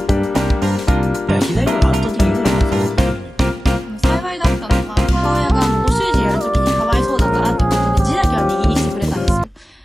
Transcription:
0.09 G2 G3 A#3 D4 G4, muted clean electric guitar stroke, kick, closed hi-hat
0.23 closed hi-hat
0.35 C2 G3 A#3 D4 F4 G4 A#4 G5, snare, closed hi-hat
0.50 muted clean electric guitar stroke, kick
0.62 G2 G3 D4 F4 A#4 C5, open hi-hat
0.77 muted clean electric guitar stroke, snare
0.87 C2 G3 A#3 D4 F4 A#4, kick, closed hi-hat
1.03 muted clean electric guitar stroke, closed hi-hat
1.14 muted clean electric guitar stroke, closed hi-hat
1.29 G2 D4 F4 A#4
1.40 muted clean electric guitar stroke, snare, closed hi-hat
1.55 A#1
1.66 G3 A#3 D4 E4 F4 A#4, closed hi-hat
1.81 C2, muted clean electric guitar stroke, kick, closed hi-hat
1.93 G3 D4 F4 A#4, closed hi-hat
2.08 muted clean electric guitar stroke, closed hi-hat
2.19 G2 G3 A#3 D4 E4, muted clean electric guitar stroke, kick, closed hi-hat
2.35 closed hi-hat
2.45 C2 G3 A#3 D4 E4 F4 A#4, snare, closed hi-hat
2.60 muted clean electric guitar stroke, kick
2.71 G2 G3 D4 F4 A#4, open hi-hat
2.86 muted clean electric guitar stroke, closed hi-hat
2.98 C2 A#3 C4 F4 G4, kick, snare
3.39 C2 A#3 C4 F4 G4, kick, snare
3.65 C2 A#3 C4 F4 G4, kick, snare
4.03 C2 A#3 C4 F4 G4, kick, snare
4.43 C2 A#3 C4 F4 G4, kick, snare
4.70 C2 A#3 C4 F4 G4, kick, snare
4.96 C2 A#3 C4 F4 G4, kick, snare
5.08 C2, kick, crash
5.13 F4
5.23 G3 A#3 D4 F4, closed hi-hat
5.35 closed hi-hat
5.49 C2 A4, kick
5.61 snare, closed hi-hat
5.88 A#1 A#4, kick, closed hi-hat
6.02 muted fretless electric bass stroke, closed hi-hat
6.14 C2 G3 A#3 D4 F4, kick, closed hi-hat
6.29 snare, closed hi-hat
6.35 E5
6.41 D5, closed hi-hat
6.55 C2, kick, closed hi-hat
6.66 snare, closed hi-hat
6.81 closed hi-hat
6.92 C2 G3 A#3 D4 G4 C5, kick, snare, closed hi-hat
7.08 muted fretless electric bass stroke, closed hi-hat
7.18 A#1 G#3 C4 C#4 F4 A#4, kick, closed hi-hat
7.32 G#3 C4 C#4 F4, closed hi-hat
7.44 G#3 C4 C#4 F4, closed hi-hat
7.59 A#1 G#4, kick
7.71 G#3 C4 C#4 G#4, snare, closed hi-hat
7.97 G#1 G4, kick, closed hi-hat
8.12 muted fretless electric bass stroke, closed hi-hat
8.24 D#2, kick, closed hi-hat
8.37 G3 C4 C#4 F4, closed hi-hat
8.49 closed hi-hat
8.64 D#2, kick
8.75 snare, closed hi-hat
8.90 closed hi-hat
9.02 D#2, snare, open hi-hat
9.16 G3 C4 C#4 F4, muted fretless electric bass stroke
9.28 G#1 F4, kick, closed hi-hat

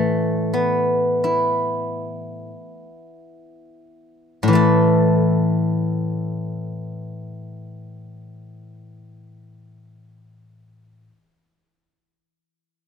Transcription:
Already playing: A2 E3 A3 A4 B4
0.54 B3
1.24 E4
4.43 A2
4.48 E3
4.53 A3 A4

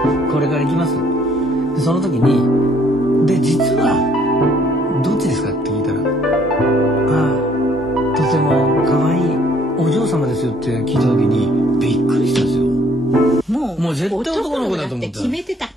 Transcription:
0.04 D3 C4 E4 F4 A4
2.22 C3 B3 D4 E4 G4
3.60 E5
3.78 G5
3.87 A5
4.14 B5
4.41 D3 C4 E4 F4 A4
6.05 A4 C5
6.23 B4 D5
6.33 D5 F5
6.51 F5 A5
6.59 A2 C4 E4 G4 B4
7.96 B5
8.14 A5
8.23 G5
8.50 A2 C4 E4 G4 B4 E5
8.77 D3 C4 E4 F4 A4
10.95 C3 B3 D4 E4 G4
13.13 D3 C4 E4 F4 A4

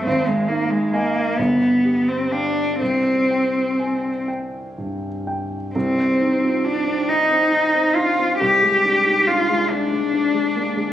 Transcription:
0.05 G#1 C4
0.27 G#3
0.48 A#3 D#4
0.71 G#3
0.94 A#3 D#5 G#5
1.37 G1 B3
1.85 G4
2.08 C4
2.32 D4 F5 G5
2.81 C2 C4
3.31 G5
3.79 G#5
4.28 G5
4.78 G2
5.27 G5
5.75 C2 C4
5.98 C4
6.21 D#4
6.43 F4
6.65 D4 D#4
6.88 C4
7.09 D#4
7.31 C4
7.75 C4
7.95 D4 F4
8.19 C4
8.40 C2 G4
8.62 G#3
8.85 D4
9.06 D#4
9.27 D4 F4
9.49 G#3
9.70 D4
9.92 G#3
10.13 D4
10.34 G#3
10.56 A#3
10.77 G#3

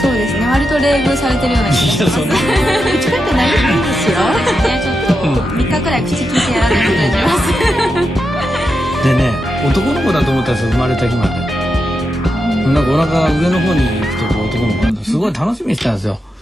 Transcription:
Already playing: F3 G3 A#3 D4 F4 A#4 A#5
0.03 F1 D4, snare, closed hi-hat
0.29 F1 F3, closed hi-hat, high conga, low conga
0.54 F1 D4, kick, snare, closed hi-hat
0.79 F1 G4, closed hi-hat
0.93 G5
1.04 F1 D4 F5, snare, closed hi-hat
1.30 F1 F3 F5, kick, closed hi-hat, low conga
1.42 high conga
1.55 F1 F3, kick, closed hi-hat
1.80 closed hi-hat, low conga
2.06 F1 D4, snare, closed hi-hat
2.30 F1 F3 G5 C6, closed hi-hat, high conga, low conga
2.56 F1 D4 G5 C6, kick, closed hi-hat
2.81 F1 G4 G5 C6, closed hi-hat
3.06 F1 D4 D5 A#5, snare, closed hi-hat
3.31 F2 F3 D5 A#5, kick, closed hi-hat, low conga
3.44 high conga
3.56 F1 F3 C5 D5 A#5, kick, closed hi-hat
3.81 A#4 G5, closed hi-hat, low conga
3.95 high conga
4.07 F1 D4 A#4 G5, snare, closed hi-hat
4.33 F1 F3 A#4 G5, closed hi-hat, high conga, low conga
4.58 F1 D4 G5, kick, snare, closed hi-hat
4.83 F1 G4, closed hi-hat
5.08 F1 D4, snare, closed hi-hat
5.34 F1 F3, kick, closed hi-hat, low conga
5.59 F1 F3, kick, low conga
5.73 snare
5.85 low conga
5.98 high tom, high conga
6.11 F1 D4, snare
6.37 F1 F3, snare, low conga
6.50 snare
6.62 F1 D4 A#5, kick
6.74 mid tom
6.87 F1 G4, mid tom
7.12 F1 D4 D5 G5, floor tom
7.26 snare, high conga
7.38 F2 F3 C5 D#5, kick, low conga
7.51 kick, high conga
7.64 F1 F2 C3 F3 G#3 C4 D#4 G#4, kick, closed hi-hat
7.89 F1, closed hi-hat
8.02 closed hi-hat
8.15 A#1 D5, kick, snare, closed hi-hat
8.40 F1, closed hi-hat
8.66 F1 C5, kick, closed hi-hat
8.91 F1 D5, closed hi-hat
9.06 closed hi-hat
9.18 F1 D#5, kick, snare, closed hi-hat
9.43 F1 F2 C3 F3 G#3 C4 G#4 F5, closed hi-hat
9.58 closed hi-hat
9.70 F1 F2 C3 F3 G#3 C4 G#4 F5, kick, closed hi-hat
9.95 G#5, closed hi-hat
10.09 closed hi-hat
10.21 F1, kick, snare, closed hi-hat
10.31 G5
10.46 F1 G#5, closed hi-hat
10.60 closed hi-hat
10.72 F1 F5, kick, closed hi-hat
10.98 F5, closed hi-hat
11.10 closed hi-hat
11.23 F1 F5, kick, snare, closed hi-hat
11.48 F1 F2 C3 F3 G#3 C4 G#4 D#5, closed hi-hat
11.61 closed hi-hat
11.74 F1 F2 C3 F3 G#3 C4 F4 G#4, kick, closed hi-hat
11.99 F1, closed hi-hat
12.13 closed hi-hat
12.25 A#1 F5, kick, snare, closed hi-hat
12.51 F1, closed hi-hat
12.76 F1 D#5, kick, closed hi-hat
13.02 F1 F5, closed hi-hat
13.15 closed hi-hat
13.26 F1 G5, kick, snare, closed hi-hat
13.53 F1 F2 C3 F3 G#3 C4 G#4 G#5, closed hi-hat
13.66 closed hi-hat
13.78 F1 F2 C3 F3 G#3 C4 G#4 G#5, kick, closed hi-hat
14.03 C6, closed hi-hat
14.17 closed hi-hat
14.30 F1, kick, snare, closed hi-hat
14.56 F1 C6, closed hi-hat
14.70 closed hi-hat
14.82 F1 G#5, kick, closed hi-hat

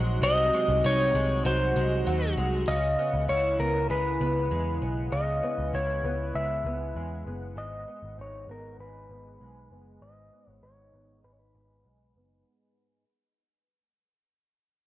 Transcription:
Already playing: A#1 C3 F#3 G#3 D#4
0.22 C2 C3 D#5
0.53 G#3
0.68 C2
0.84 C2 D#4 C#5
1.15 C2 G#3
1.45 C2 F#3 C5
1.76 C2 G#3
2.07 D#2 F#3
2.37 C2 G#3
2.68 C#2 C#3 D#5
2.99 B3
3.14 C#2
3.29 C#2 E4 C#5
3.59 C#2 B3 A#4
3.90 C#2 G#3 B4
4.21 C#2 B3
4.51 E2 G#3
4.82 B1 B3
5.12 C#2 C#3 D#5
5.43 B3
5.58 C#2
5.74 C#2 E4 C#5
6.04 C#2 B3
6.35 C#2 G#3 E5
6.65 C#2 B3
6.95 E2 G#3
7.26 F#1 B3
7.56 G#1 G#2 D#5
7.88 B3
8.02 G#1
8.18 G#1 D#4 C#5
8.48 G#1 B3 A#4
8.79 G#1 G#3 B4
9.09 G#1 B3
9.41 B1 G#3
9.71 F#1 B3
10.01 G#1 G#2 D#5
10.32 B3
10.48 G#1 C#5
10.62 G#1 D#4 C#5
10.93 G#1 B3
11.24 G#1 G#3 B4
11.33 C#5
11.39 B4
11.55 G#1 B3
11.85 B1 G#3
12.16 F#1 B3

